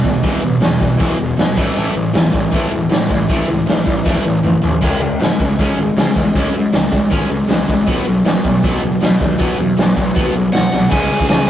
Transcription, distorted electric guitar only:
0.04 0.21 E2 medium
0.04 0.21 B2 medium
0.23 0.41 E2 medium
0.23 0.41 B2 medium
0.23 0.42 E3 medium
0.42 0.60 E2 medium
0.42 0.60 B2 medium
0.61 0.78 E2 medium
0.61 0.78 B2 medium
0.80 0.97 E2 medium
0.80 0.97 B2 medium
0.99 1.16 E2 medium
0.99 1.17 B2 medium
0.99 1.18 E3 medium
1.18 1.36 E2 medium
1.18 1.36 B2 medium
1.37 1.55 E2 medium
1.37 1.55 B2 medium
1.56 1.75 A2 loud
1.56 1.75 E3 loud
1.56 1.75 A3 loud
1.76 1.93 A2 medium
1.76 1.93 E3 medium
1.76 1.95 A3 medium
1.94 2.12 A2 medium
1.94 2.12 E3 medium
2.14 2.30 A2 medium
2.14 2.31 E3 loud
2.31 2.50 A2 medium
2.31 2.50 E3 medium
2.51 2.70 A2 medium
2.51 2.71 E3 loud
2.51 2.71 A3 loud
2.71 2.88 A2 medium
2.71 2.89 E3 medium
2.89 3.08 A2 medium
2.89 3.08 E3 medium
3.09 3.27 A2 medium
3.09 3.27 E3 medium
3.29 3.47 A2 medium
3.29 3.46 E3 medium
3.29 3.48 A3 medium
3.48 3.65 A2 medium
3.48 3.65 E3 medium
3.66 3.84 A2 medium
3.66 3.84 E3 medium
3.86 4.03 A2 medium
3.86 4.04 E3 medium
4.05 4.22 A2 medium
4.05 4.23 E3 medium
4.05 4.24 A3 loud
4.24 4.41 A2 medium
4.24 4.42 E3 medium
4.43 4.61 A2 medium
4.43 4.61 E3 medium
4.62 4.80 A2 medium
4.62 4.80 E3 medium
4.81 5.00 C#3 medium
4.81 5.00 G#3 medium
4.81 5.00 C#4 medium
5.01 5.18 C#3 medium
5.01 5.18 G#3 medium
5.20 5.37 C#3 medium
5.20 5.38 G#3 medium
5.39 5.57 C#3 medium
5.39 5.57 G#3 medium
5.59 5.77 C#3 medium
5.59 5.77 G#3 loud
5.59 5.77 C#4 loud
5.78 5.95 C#3 medium
5.78 5.95 G#3 medium
5.97 6.14 C#3 medium
5.97 6.14 G#3 medium
6.16 6.33 C#3 medium
6.16 6.33 G#3 medium
6.35 6.53 C#3 medium
6.35 6.53 G#3 medium
6.35 6.54 C#4 medium
6.54 6.71 C#3 medium
6.54 6.72 G#3 medium
6.73 6.90 C#3 medium
6.73 6.91 G#3 loud
6.92 7.09 C#3 medium
6.92 7.09 G#3 medium
7.11 7.29 C#3 medium
7.11 7.29 G#3 medium
7.11 7.29 C#4 loud
7.30 7.47 C#3 medium
7.30 7.48 G#3 medium
7.48 7.66 C#3 medium
7.48 7.66 G#3 medium
7.68 7.86 C#3 medium
7.68 7.86 G#3 medium
7.87 8.04 B2 medium
7.87 8.04 F#3 medium
7.87 8.06 B3 medium
8.05 8.23 B2 medium
8.05 8.23 F#3 medium
8.25 8.42 B2 medium
8.25 8.43 F#3 medium
8.44 8.62 B2 medium
8.44 8.62 F#3 medium
8.63 8.81 B2 loud
8.63 8.81 F#3 loud
8.63 8.82 B3 loud
8.82 9.00 B2 medium
8.82 9.00 F#3 medium
9.01 9.18 B2 medium
9.01 9.19 F#3 loud
9.20 9.37 B2 medium
9.20 9.38 F#3 medium
9.38 9.57 B2 medium
9.38 9.57 F#3 medium
9.38 9.57 B3 medium
9.59 9.76 B2 medium
9.59 9.76 F#3 medium
9.77 9.95 B2 medium
9.77 9.95 F#3 medium
9.97 10.13 B2 medium
9.97 10.14 F#3 medium
10.15 10.32 B2 medium
10.15 10.33 F#3 medium
10.15 10.34 B3 loud
10.33 10.51 B2 medium
10.33 10.51 F#3 medium
10.53 10.70 B2 medium
10.53 10.70 F#3 medium
10.71 10.89 B2 medium
10.71 10.89 F#3 medium
10.89 11.46 C#3 medium
10.89 11.47 G#3 medium
10.89 11.46 C#4 medium

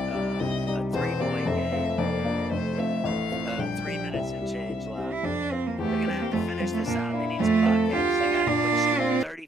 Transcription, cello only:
0.00 0.13 G3 medium
0.14 0.95 G3 medium
0.93 1.98 C4 medium
1.98 2.52 A#3 medium
2.51 3.03 A3 medium
3.04 3.59 A3 medium
3.57 3.88 G3 medium
3.86 4.13 F3 medium
4.13 4.96 G3 medium
4.97 5.14 C4 medium
5.12 5.26 E4 medium
5.25 5.53 D4 medium
5.51 5.68 C4 medium
5.67 5.80 A#3 medium
5.81 6.09 A3 medium
6.08 6.20 G3 medium
6.21 6.26 A#3 medium
6.32 6.40 A3 medium
6.59 6.64 G3 medium
6.73 6.85 A3 medium
6.86 7.12 A#3 medium
7.39 7.89 A3 loud
7.93 8.49 F4 loud
8.48 9.00 D4 loud
8.99 9.23 C4 loud

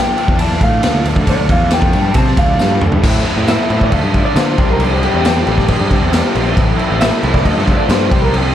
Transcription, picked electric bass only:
0.28 0.59 E2 medium
0.61 0.82 A2 medium
0.83 0.93 D2 medium
0.94 1.04 D2 medium
1.05 1.15 D2 medium
1.16 1.27 D2 loud
1.27 1.38 D2 medium
1.39 1.49 D2 medium
1.49 1.80 E2 loud
1.82 1.93 F2 medium
1.94 2.14 G2 medium
2.15 2.36 C3 loud
2.37 2.58 D2 medium
2.60 2.81 G2 medium
2.82 2.92 D2 medium
2.93 3.03 G2 medium
3.03 3.23 A2 loud
3.37 3.56 A2 medium
3.70 3.89 A2 medium
3.92 4.02 D2 loud
4.03 4.22 G2 medium
4.36 4.55 D3 loud
4.58 5.06 C2 loud
5.14 5.43 E2 medium
5.47 5.75 A1 medium
5.80 5.99 G2 medium
6.02 6.21 E2 medium
6.35 6.54 A#1 medium
6.57 6.76 A1 loud
6.90 7.09 A1 medium
7.23 7.42 C2 medium
7.45 7.55 D2 loud
7.56 7.75 G2 medium
7.89 8.08 G2 loud
8.11 8.54 C2 loud

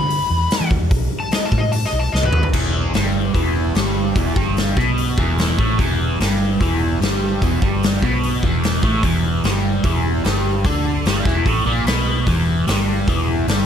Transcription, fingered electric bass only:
0.00 0.21 D3 medium
0.30 0.46 E2 medium
0.61 0.73 E3 medium
0.71 0.79 E2 loud
0.82 0.89 E2 medium
0.91 1.07 B1 loud
1.52 1.83 A2 medium
1.93 2.08 B1 loud
2.13 2.31 C2 medium
2.33 2.51 D#2 medium
2.54 2.91 E1 medium
2.94 3.32 G1 medium
3.34 3.72 E1 medium
3.76 4.13 G1 medium
4.16 4.35 E1 medium
4.36 4.74 G1 medium
4.77 5.15 B1 medium
5.18 5.55 E1 medium
5.59 5.78 A1 medium
5.79 6.17 E1 medium
6.20 6.58 G1 medium
6.61 6.98 E1 medium
7.01 7.38 G1 medium
7.42 7.60 E1 medium
7.62 7.99 G1 medium
8.02 8.40 B1 medium
8.43 8.80 E1 medium
8.83 9.02 A1 medium
9.03 9.41 E1 medium
9.44 9.81 G1 medium
9.84 10.21 E1 medium
10.25 10.62 G1 medium
10.65 11.03 D2 medium
11.06 11.24 G1 medium
11.25 11.44 E1 medium
11.46 11.64 A1 medium
11.65 11.84 A#1 loud
11.84 12.23 B1 medium
12.27 12.64 E1 medium
12.68 13.05 G1 medium
13.08 13.45 E1 medium
13.48 13.65 G1 medium

